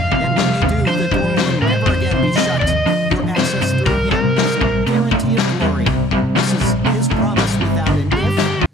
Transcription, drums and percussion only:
0.12 kick
0.36 snare, open hi-hat
0.62 kick
0.87 open hi-hat
1.11 kick
1.36 snare, open hi-hat
1.86 kick, open hi-hat
2.11 kick
2.36 snare, open hi-hat
2.61 kick
2.87 open hi-hat
3.11 kick
3.36 snare, open hi-hat
3.86 kick, open hi-hat
4.11 kick
4.36 snare, open hi-hat
4.61 kick
4.86 open hi-hat
5.11 kick
5.37 snare, open hi-hat
5.86 kick, open hi-hat
6.11 kick
6.36 snare, open hi-hat
6.61 kick
6.86 open hi-hat
7.11 kick
7.36 snare, open hi-hat
7.87 kick, open hi-hat
8.12 kick
8.37 snare, open hi-hat
8.61 kick

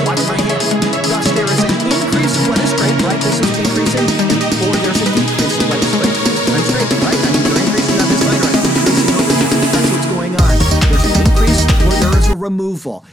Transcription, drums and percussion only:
0.06 closed hi-hat
0.17 open hi-hat
0.28 closed hi-hat
0.39 snare, closed hi-hat
0.49 closed hi-hat
0.60 open hi-hat
0.71 closed hi-hat
0.82 snare, closed hi-hat
0.93 closed hi-hat
1.04 open hi-hat
1.15 closed hi-hat
1.26 snare, closed hi-hat
1.36 closed hi-hat
1.47 open hi-hat
1.58 closed hi-hat
1.69 snare, closed hi-hat
1.80 closed hi-hat
1.91 open hi-hat
2.02 closed hi-hat
2.12 snare, closed hi-hat
2.23 closed hi-hat
2.34 open hi-hat
2.45 closed hi-hat
2.56 snare, closed hi-hat
2.67 closed hi-hat
2.78 open hi-hat
2.89 closed hi-hat
2.99 snare, closed hi-hat
3.10 closed hi-hat
3.21 open hi-hat
3.32 closed hi-hat
3.43 snare, closed hi-hat, tambourine
3.54 closed hi-hat, tambourine
3.65 snare, open hi-hat, tambourine
3.76 closed hi-hat, tambourine
3.86 snare, closed hi-hat, tambourine
3.97 closed hi-hat, tambourine
4.08 snare, open hi-hat, tambourine
4.19 closed hi-hat, tambourine
4.30 snare, closed hi-hat, tambourine
4.41 closed hi-hat, tambourine
4.52 snare, open hi-hat, tambourine
4.62 closed hi-hat, tambourine
4.73 snare, closed hi-hat, tambourine
4.84 closed hi-hat, tambourine
4.95 snare, open hi-hat, tambourine
5.06 closed hi-hat, tambourine
5.17 snare, closed hi-hat, tambourine
5.28 closed hi-hat, tambourine
5.39 snare, open hi-hat, tambourine
5.49 closed hi-hat, tambourine
5.60 snare, closed hi-hat, tambourine
5.71 closed hi-hat, tambourine
5.82 snare, open hi-hat, tambourine
5.93 closed hi-hat, tambourine
6.04 snare, closed hi-hat, tambourine
6.15 closed hi-hat, tambourine
6.25 snare, open hi-hat, tambourine
6.36 closed hi-hat, tambourine
6.47 snare, closed hi-hat, tambourine
6.58 closed hi-hat, tambourine
6.69 snare, open hi-hat, tambourine
6.80 closed hi-hat, tambourine
6.91 snare, closed hi-hat, tambourine
7.02 snare, closed hi-hat, tambourine
7.12 snare, open hi-hat, tambourine
7.23 snare, closed hi-hat, tambourine
7.34 snare, closed hi-hat, tambourine
7.45 snare, closed hi-hat, tambourine
7.56 snare, open hi-hat, tambourine
7.67 snare, closed hi-hat, tambourine
7.78 snare, closed hi-hat, tambourine
7.89 snare, closed hi-hat, tambourine
7.99 snare, open hi-hat, tambourine
8.10 snare, closed hi-hat, tambourine
8.21 snare, closed hi-hat, tambourine
8.32 snare, closed hi-hat, tambourine
8.43 snare, open hi-hat, tambourine
8.54 snare, closed hi-hat, tambourine
8.65 snare, closed hi-hat, tambourine
8.75 snare, closed hi-hat, tambourine
8.86 snare, open hi-hat, tambourine
8.97 snare, closed hi-hat, tambourine
9.08 snare, closed hi-hat, tambourine
9.19 snare, closed hi-hat, tambourine
9.30 snare, open hi-hat, tambourine
9.41 snare, closed hi-hat, tambourine
9.52 snare, closed hi-hat, tambourine
9.62 snare, closed hi-hat, tambourine
9.73 snare, open hi-hat, tambourine
9.84 snare, closed hi-hat, tambourine
10.39 kick, closed hi-hat, tambourine, crash
10.49 closed hi-hat, tambourine
10.60 open hi-hat
10.71 closed hi-hat, tambourine
10.82 kick, clap, closed hi-hat, tambourine
10.93 closed hi-hat, tambourine
11.04 open hi-hat
11.15 closed hi-hat, tambourine
11.26 kick, closed hi-hat, tambourine
11.36 closed hi-hat, tambourine
11.47 open hi-hat
11.58 closed hi-hat, tambourine
11.69 kick, clap, closed hi-hat, tambourine
11.80 closed hi-hat, tambourine
11.91 open hi-hat
12.02 closed hi-hat, tambourine
12.12 kick, closed hi-hat, tambourine
12.23 closed hi-hat, tambourine

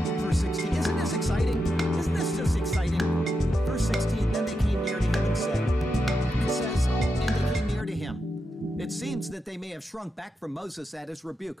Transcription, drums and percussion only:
0.05 shaker
0.19 high conga, shaker
0.32 kick, shaker
0.58 claves, shaker
0.73 shaker
0.85 finger snap, high conga, shaker
1.12 shaker
1.26 shaker
1.39 kick, shaker
1.53 low conga
1.65 high conga, shaker
1.79 finger snap, claves, shaker
1.93 shaker
2.20 shaker
2.33 high conga, shaker
2.46 kick, shaker
2.73 kick, claves, shaker
2.87 shaker
3.00 finger snap, high conga, shaker
3.26 claves, shaker
3.40 shaker
3.53 kick, shaker
3.67 low conga
3.80 high conga, shaker
3.94 finger snap, claves, shaker
4.07 shaker
4.34 shaker
4.47 high conga, shaker
4.60 kick, shaker
4.87 claves, shaker
5.01 shaker
5.14 finger snap, high conga, shaker
5.41 shaker
5.55 shaker
5.67 kick, shaker
5.81 low conga
5.94 high conga, shaker
6.08 finger snap, claves, shaker
6.21 shaker
6.48 shaker
6.61 high conga, shaker
6.75 kick, shaker
7.01 kick, claves, shaker
7.15 shaker
7.28 finger snap, high conga, shaker
7.55 kick, low conga, claves, shaker
7.69 shaker
7.82 shaker
7.96 low conga
8.08 muted conga, high conga
8.22 claves, shaker
8.62 muted conga
8.76 high conga
9.15 claves, shaker
9.30 shaker

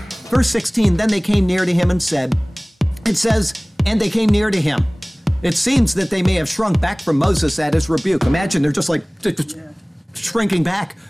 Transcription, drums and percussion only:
0.11 snare, open hi-hat, tambourine
0.24 snare
0.35 kick
0.60 open hi-hat
0.84 kick
1.09 open hi-hat
1.34 kick
1.58 open hi-hat
1.83 kick
2.07 open hi-hat
2.32 kick
2.57 open hi-hat
2.81 kick
3.06 open hi-hat
3.30 kick, open hi-hat
3.55 open hi-hat
3.79 kick
4.04 open hi-hat
4.29 kick
4.53 open hi-hat
4.78 kick
5.02 open hi-hat
5.27 kick
5.52 open hi-hat
5.76 kick
6.01 open hi-hat
6.25 kick
6.50 open hi-hat
6.75 kick
6.99 open hi-hat
7.24 kick, open hi-hat
7.37 kick
7.48 open hi-hat
7.73 kick
7.97 open hi-hat
8.22 kick, snare, clap

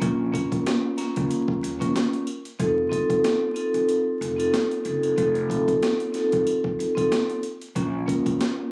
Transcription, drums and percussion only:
0.02 kick, closed hi-hat
0.34 kick, closed hi-hat
0.52 kick, closed hi-hat
0.66 snare, closed hi-hat
0.98 snare, closed hi-hat
1.16 kick, closed hi-hat
1.31 closed hi-hat
1.48 kick
1.64 closed hi-hat
1.81 kick, closed hi-hat
1.96 snare, closed hi-hat
2.13 closed hi-hat
2.27 closed hi-hat
2.45 closed hi-hat
2.60 kick, closed hi-hat
2.92 kick, closed hi-hat
3.10 kick, closed hi-hat
3.24 snare, closed hi-hat
3.56 closed hi-hat
3.74 closed hi-hat
3.89 closed hi-hat
4.22 closed hi-hat
4.40 closed hi-hat
4.54 snare, closed hi-hat
4.71 closed hi-hat
4.85 closed hi-hat
5.03 closed hi-hat
5.18 kick, closed hi-hat
5.35 closed hi-hat
5.50 kick, closed hi-hat
5.68 kick, closed hi-hat
5.82 snare, closed hi-hat
6.00 closed hi-hat
6.14 snare, closed hi-hat
6.32 kick, closed hi-hat
6.47 closed hi-hat
6.64 kick
6.80 closed hi-hat
6.97 kick, closed hi-hat
7.12 snare, closed hi-hat
7.30 closed hi-hat
7.43 closed hi-hat
7.61 closed hi-hat
7.76 kick, closed hi-hat
8.08 kick, closed hi-hat
8.26 kick, closed hi-hat
8.41 snare, closed hi-hat

